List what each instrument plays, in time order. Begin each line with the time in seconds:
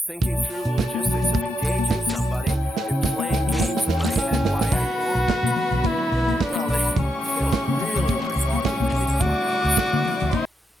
0.21 fingered electric bass B1, string section F#4 D5 A5, kick, closed hi-hat, muted conga
0.38 muted conga
0.50 open hi-hat
0.65 fingered electric bass B2, closed hi-hat
0.78 kick, snare, closed hi-hat, muted conga
0.95 high conga
1.05 fingered electric bass B1, open hi-hat, low conga
1.22 closed hi-hat, high conga, low conga
1.34 kick, closed hi-hat, high conga
1.49 muted conga
1.62 fingered electric bass B1, open hi-hat
1.79 closed hi-hat, high conga
1.91 fingered electric bass A1, kick, snare, closed hi-hat
2.07 high conga
2.18 fingered electric bass B1, open hi-hat
2.35 closed hi-hat
2.47 fingered electric bass C#2, string section E4 C#5 G5, kick, snare, muted conga
2.77 snare
2.91 fingered electric bass C#3
3.03 kick, snare, muted conga
3.19 high conga
3.30 fingered electric bass C#2, snare, low conga
3.47 high conga, low conga
3.60 kick, snare, muted conga, high conga
3.75 snare, muted conga
3.87 fingered electric bass E2, snare
4.04 snare, high conga
4.16 tenor saxophone C#4, kick, snare, muted conga
4.31 fingered electric bass C#2, snare, muted conga, high conga
4.43 fingered electric bass G1, snare
4.59 fingered electric bass A1, snare
4.71 fingered electric bass B1, string section D3 F#3 A3 B3 F#4 B4 B5, tenor saxophone F#4, kick, crash, low conga
5.00 open hi-hat
5.15 fingered electric bass B1, closed hi-hat
5.28 kick, snare, closed hi-hat, muted conga
5.43 fingered electric bass B2, high conga
5.56 open hi-hat, low conga
5.71 fingered electric bass B1, closed hi-hat, low conga
5.84 tenor saxophone E4, kick, closed hi-hat, muted conga, high conga
5.98 muted conga
6.12 fingered electric bass B1, open hi-hat
6.28 closed hi-hat, high conga
6.41 tenor saxophone D4, kick, snare, closed hi-hat
6.56 muted conga, high conga
6.68 fingered electric bass B1, tenor saxophone D4, open hi-hat
6.84 closed hi-hat
6.96 fingered electric bass C#2, string section E3 G3 C#4 G4 C#5 C#6, tenor saxophone C#4, kick, closed hi-hat, low conga
7.25 open hi-hat
7.40 fingered electric bass C#2, closed hi-hat
7.52 kick, snare, closed hi-hat
7.68 fingered electric bass C#3, high conga
7.80 open hi-hat, low conga
7.96 fingered electric bass C#2, closed hi-hat, low conga
8.08 kick, closed hi-hat, muted conga, high conga
8.23 muted conga
8.36 fingered electric bass C#2, open hi-hat
8.53 closed hi-hat, high conga
8.65 tenor saxophone C#4, kick, snare, closed hi-hat
8.80 fingered electric bass B1, high conga
8.92 fingered electric bass B1, open hi-hat
9.08 fingered electric bass C#2, closed hi-hat
9.21 fingered electric bass D2, string section D3 C4 E4 D5 D6, tenor saxophone F#4, kick, closed hi-hat, muted conga, low conga
9.49 open hi-hat
9.64 fingered electric bass D2, closed hi-hat
9.77 kick, snare, closed hi-hat
9.93 fingered electric bass D3, high conga
10.04 open hi-hat, low conga
10.20 fingered electric bass D2, closed hi-hat, low conga
10.31 tenor saxophone E4, string section C5 C6, kick, closed hi-hat, muted conga, high conga